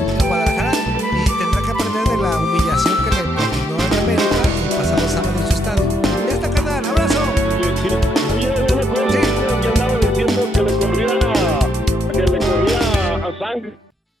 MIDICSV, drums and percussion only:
0, 0, Header, 1, 2, 480
1, 0, Start_track
1, 0, Key_signature, 1, "minor"
1, 0, Tempo, 530973
1, 175, Time_signature, 4, 2, 24, 8
1, 12570, End_track
2, 0, Start_track
2, 0, Title_t, "Drums"
2, 62, Note_on_c, 9, 38, 35
2, 152, Note_off_c, 9, 38, 0
2, 179, Note_on_c, 9, 36, 113
2, 180, Note_on_c, 9, 42, 84
2, 270, Note_off_c, 9, 36, 0
2, 270, Note_off_c, 9, 42, 0
2, 419, Note_on_c, 9, 42, 74
2, 421, Note_on_c, 9, 36, 82
2, 509, Note_off_c, 9, 42, 0
2, 511, Note_off_c, 9, 36, 0
2, 660, Note_on_c, 9, 38, 103
2, 660, Note_on_c, 9, 42, 89
2, 750, Note_off_c, 9, 42, 0
2, 751, Note_off_c, 9, 38, 0
2, 896, Note_on_c, 9, 42, 70
2, 986, Note_off_c, 9, 42, 0
2, 1141, Note_on_c, 9, 36, 101
2, 1144, Note_on_c, 9, 42, 91
2, 1232, Note_off_c, 9, 36, 0
2, 1235, Note_off_c, 9, 42, 0
2, 1383, Note_on_c, 9, 36, 82
2, 1383, Note_on_c, 9, 42, 59
2, 1474, Note_off_c, 9, 36, 0
2, 1474, Note_off_c, 9, 42, 0
2, 1623, Note_on_c, 9, 38, 113
2, 1624, Note_on_c, 9, 42, 104
2, 1714, Note_off_c, 9, 38, 0
2, 1714, Note_off_c, 9, 42, 0
2, 1859, Note_on_c, 9, 42, 77
2, 1861, Note_on_c, 9, 36, 105
2, 1950, Note_off_c, 9, 42, 0
2, 1952, Note_off_c, 9, 36, 0
2, 2098, Note_on_c, 9, 42, 87
2, 2188, Note_off_c, 9, 42, 0
2, 2341, Note_on_c, 9, 36, 89
2, 2343, Note_on_c, 9, 42, 78
2, 2345, Note_on_c, 9, 38, 33
2, 2432, Note_off_c, 9, 36, 0
2, 2434, Note_off_c, 9, 42, 0
2, 2436, Note_off_c, 9, 38, 0
2, 2583, Note_on_c, 9, 38, 102
2, 2583, Note_on_c, 9, 42, 89
2, 2673, Note_off_c, 9, 42, 0
2, 2674, Note_off_c, 9, 38, 0
2, 2821, Note_on_c, 9, 36, 94
2, 2821, Note_on_c, 9, 42, 72
2, 2911, Note_off_c, 9, 36, 0
2, 2912, Note_off_c, 9, 42, 0
2, 3064, Note_on_c, 9, 38, 59
2, 3155, Note_off_c, 9, 38, 0
2, 3182, Note_on_c, 9, 38, 53
2, 3272, Note_off_c, 9, 38, 0
2, 3422, Note_on_c, 9, 38, 67
2, 3512, Note_off_c, 9, 38, 0
2, 3538, Note_on_c, 9, 38, 89
2, 3628, Note_off_c, 9, 38, 0
2, 3777, Note_on_c, 9, 38, 99
2, 3867, Note_off_c, 9, 38, 0
2, 3898, Note_on_c, 9, 38, 96
2, 3988, Note_off_c, 9, 38, 0
2, 4014, Note_on_c, 9, 49, 96
2, 4016, Note_on_c, 9, 36, 126
2, 4104, Note_off_c, 9, 49, 0
2, 4107, Note_off_c, 9, 36, 0
2, 4130, Note_on_c, 9, 42, 51
2, 4220, Note_off_c, 9, 42, 0
2, 4257, Note_on_c, 9, 42, 80
2, 4259, Note_on_c, 9, 38, 31
2, 4347, Note_off_c, 9, 42, 0
2, 4349, Note_off_c, 9, 38, 0
2, 4371, Note_on_c, 9, 42, 50
2, 4461, Note_off_c, 9, 42, 0
2, 4498, Note_on_c, 9, 38, 105
2, 4589, Note_off_c, 9, 38, 0
2, 4616, Note_on_c, 9, 42, 50
2, 4706, Note_off_c, 9, 42, 0
2, 4734, Note_on_c, 9, 42, 72
2, 4824, Note_off_c, 9, 42, 0
2, 4858, Note_on_c, 9, 42, 57
2, 4949, Note_off_c, 9, 42, 0
2, 4977, Note_on_c, 9, 42, 94
2, 4978, Note_on_c, 9, 36, 99
2, 5068, Note_off_c, 9, 36, 0
2, 5068, Note_off_c, 9, 42, 0
2, 5099, Note_on_c, 9, 42, 52
2, 5190, Note_off_c, 9, 42, 0
2, 5215, Note_on_c, 9, 42, 61
2, 5220, Note_on_c, 9, 36, 83
2, 5305, Note_off_c, 9, 42, 0
2, 5311, Note_off_c, 9, 36, 0
2, 5335, Note_on_c, 9, 42, 52
2, 5425, Note_off_c, 9, 42, 0
2, 5459, Note_on_c, 9, 38, 119
2, 5549, Note_off_c, 9, 38, 0
2, 5580, Note_on_c, 9, 42, 48
2, 5671, Note_off_c, 9, 42, 0
2, 5698, Note_on_c, 9, 42, 80
2, 5788, Note_off_c, 9, 42, 0
2, 5823, Note_on_c, 9, 42, 47
2, 5913, Note_off_c, 9, 42, 0
2, 5938, Note_on_c, 9, 36, 118
2, 5938, Note_on_c, 9, 42, 90
2, 6028, Note_off_c, 9, 36, 0
2, 6028, Note_off_c, 9, 42, 0
2, 6059, Note_on_c, 9, 42, 53
2, 6150, Note_off_c, 9, 42, 0
2, 6181, Note_on_c, 9, 42, 77
2, 6183, Note_on_c, 9, 38, 31
2, 6271, Note_off_c, 9, 42, 0
2, 6273, Note_off_c, 9, 38, 0
2, 6299, Note_on_c, 9, 36, 90
2, 6299, Note_on_c, 9, 42, 49
2, 6389, Note_off_c, 9, 42, 0
2, 6390, Note_off_c, 9, 36, 0
2, 6421, Note_on_c, 9, 38, 106
2, 6512, Note_off_c, 9, 38, 0
2, 6545, Note_on_c, 9, 42, 48
2, 6635, Note_off_c, 9, 42, 0
2, 6660, Note_on_c, 9, 42, 70
2, 6661, Note_on_c, 9, 36, 91
2, 6751, Note_off_c, 9, 42, 0
2, 6752, Note_off_c, 9, 36, 0
2, 6784, Note_on_c, 9, 42, 57
2, 6875, Note_off_c, 9, 42, 0
2, 6897, Note_on_c, 9, 42, 92
2, 6987, Note_off_c, 9, 42, 0
2, 7015, Note_on_c, 9, 38, 35
2, 7016, Note_on_c, 9, 42, 51
2, 7105, Note_off_c, 9, 38, 0
2, 7107, Note_off_c, 9, 42, 0
2, 7134, Note_on_c, 9, 42, 61
2, 7224, Note_off_c, 9, 42, 0
2, 7253, Note_on_c, 9, 42, 49
2, 7257, Note_on_c, 9, 36, 88
2, 7343, Note_off_c, 9, 42, 0
2, 7348, Note_off_c, 9, 36, 0
2, 7376, Note_on_c, 9, 38, 110
2, 7467, Note_off_c, 9, 38, 0
2, 7497, Note_on_c, 9, 42, 49
2, 7588, Note_off_c, 9, 42, 0
2, 7607, Note_on_c, 9, 42, 80
2, 7697, Note_off_c, 9, 42, 0
2, 7738, Note_on_c, 9, 42, 46
2, 7829, Note_off_c, 9, 42, 0
2, 7851, Note_on_c, 9, 42, 85
2, 7857, Note_on_c, 9, 36, 120
2, 7941, Note_off_c, 9, 42, 0
2, 7948, Note_off_c, 9, 36, 0
2, 7974, Note_on_c, 9, 42, 55
2, 8065, Note_off_c, 9, 42, 0
2, 8098, Note_on_c, 9, 42, 71
2, 8189, Note_off_c, 9, 42, 0
2, 8218, Note_on_c, 9, 42, 47
2, 8308, Note_off_c, 9, 42, 0
2, 8344, Note_on_c, 9, 38, 105
2, 8434, Note_off_c, 9, 38, 0
2, 8465, Note_on_c, 9, 42, 48
2, 8555, Note_off_c, 9, 42, 0
2, 8575, Note_on_c, 9, 42, 63
2, 8666, Note_off_c, 9, 42, 0
2, 8699, Note_on_c, 9, 42, 55
2, 8789, Note_off_c, 9, 42, 0
2, 8821, Note_on_c, 9, 36, 99
2, 8821, Note_on_c, 9, 42, 96
2, 8911, Note_off_c, 9, 36, 0
2, 8911, Note_off_c, 9, 42, 0
2, 8940, Note_on_c, 9, 42, 49
2, 9031, Note_off_c, 9, 42, 0
2, 9057, Note_on_c, 9, 42, 60
2, 9061, Note_on_c, 9, 36, 87
2, 9147, Note_off_c, 9, 42, 0
2, 9151, Note_off_c, 9, 36, 0
2, 9173, Note_on_c, 9, 42, 52
2, 9263, Note_off_c, 9, 42, 0
2, 9296, Note_on_c, 9, 38, 114
2, 9386, Note_off_c, 9, 38, 0
2, 9416, Note_on_c, 9, 42, 50
2, 9506, Note_off_c, 9, 42, 0
2, 9528, Note_on_c, 9, 42, 78
2, 9537, Note_on_c, 9, 36, 101
2, 9619, Note_off_c, 9, 42, 0
2, 9627, Note_off_c, 9, 36, 0
2, 9656, Note_on_c, 9, 38, 33
2, 9657, Note_on_c, 9, 42, 50
2, 9746, Note_off_c, 9, 38, 0
2, 9747, Note_off_c, 9, 42, 0
2, 9774, Note_on_c, 9, 42, 88
2, 9864, Note_off_c, 9, 42, 0
2, 9893, Note_on_c, 9, 42, 53
2, 9983, Note_off_c, 9, 42, 0
2, 10019, Note_on_c, 9, 42, 70
2, 10109, Note_off_c, 9, 42, 0
2, 10136, Note_on_c, 9, 36, 87
2, 10136, Note_on_c, 9, 42, 48
2, 10227, Note_off_c, 9, 36, 0
2, 10227, Note_off_c, 9, 42, 0
2, 10258, Note_on_c, 9, 38, 105
2, 10349, Note_off_c, 9, 38, 0
2, 10383, Note_on_c, 9, 42, 49
2, 10473, Note_off_c, 9, 42, 0
2, 10493, Note_on_c, 9, 42, 67
2, 10497, Note_on_c, 9, 36, 92
2, 10583, Note_off_c, 9, 42, 0
2, 10587, Note_off_c, 9, 36, 0
2, 10615, Note_on_c, 9, 42, 54
2, 10706, Note_off_c, 9, 42, 0
2, 10733, Note_on_c, 9, 42, 92
2, 10736, Note_on_c, 9, 36, 101
2, 10824, Note_off_c, 9, 42, 0
2, 10827, Note_off_c, 9, 36, 0
2, 10853, Note_on_c, 9, 42, 45
2, 10944, Note_off_c, 9, 42, 0
2, 10973, Note_on_c, 9, 42, 57
2, 11063, Note_off_c, 9, 42, 0
2, 11090, Note_on_c, 9, 42, 46
2, 11095, Note_on_c, 9, 36, 91
2, 11181, Note_off_c, 9, 42, 0
2, 11186, Note_off_c, 9, 36, 0
2, 11211, Note_on_c, 9, 38, 58
2, 11302, Note_off_c, 9, 38, 0
2, 11456, Note_on_c, 9, 38, 86
2, 11546, Note_off_c, 9, 38, 0
2, 11578, Note_on_c, 9, 38, 93
2, 11669, Note_off_c, 9, 38, 0
2, 11697, Note_on_c, 9, 36, 99
2, 11699, Note_on_c, 9, 43, 98
2, 11699, Note_on_c, 9, 57, 83
2, 11788, Note_off_c, 9, 36, 0
2, 11790, Note_off_c, 9, 43, 0
2, 11790, Note_off_c, 9, 57, 0
2, 12570, End_track
0, 0, End_of_file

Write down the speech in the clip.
el Guadalajara y tendrá que aprender de la humillación que le propinó el América el pasado sábado en su estadio. Ya está, carnal, abrazo. Si le- si- oye, una cosa, lo que andaba diciendo que le corría, que le corría a sangre.